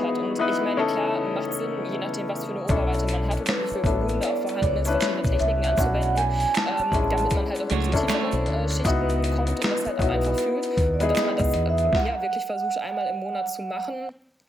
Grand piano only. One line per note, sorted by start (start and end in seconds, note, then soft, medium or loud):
0.00 0.33 B3 medium
0.00 0.34 D#4 medium
0.00 0.34 E4 medium
0.00 0.35 G#4 medium
0.39 0.77 B3 medium
0.39 0.76 D#4 medium
0.39 0.77 E4 medium
0.39 0.78 B4 medium
0.77 2.20 C#4 medium
0.77 2.21 D#4 medium
0.77 2.21 E4 medium
0.77 2.21 A4 loud
2.69 3.77 C#4 medium
2.69 3.77 D4 medium
2.69 3.77 E4 medium
2.69 3.78 A4 medium
3.85 4.75 B3 medium
3.85 4.75 D4 medium
3.85 4.76 E4 medium
3.85 4.76 A4 medium
4.86 5.71 C#4 medium
4.86 5.71 D4 medium
4.86 5.72 E4 medium
4.86 5.72 B4 medium
5.78 6.85 C#4 medium
5.78 6.85 D4 medium
5.78 6.86 E4 medium
5.78 6.86 F#4 medium
6.93 7.84 G#3 medium
6.93 7.83 C#4 medium
6.93 7.83 D4 medium
6.93 7.83 E4 medium
7.94 8.78 C#4 medium
7.94 8.79 D4 medium
7.94 8.79 E4 medium
7.94 8.80 A4 medium
8.85 9.92 B3 medium
8.85 9.93 D#4 medium
8.85 9.93 E4 medium
8.85 9.93 F#4 medium
10.00 10.90 B3 medium
10.00 10.90 D#4 medium
10.00 10.91 E4 medium
10.00 10.91 F#4 medium
11.01 11.86 B3 medium
11.01 11.86 D#4 medium
11.01 11.87 E4 medium
11.01 11.87 G#4 medium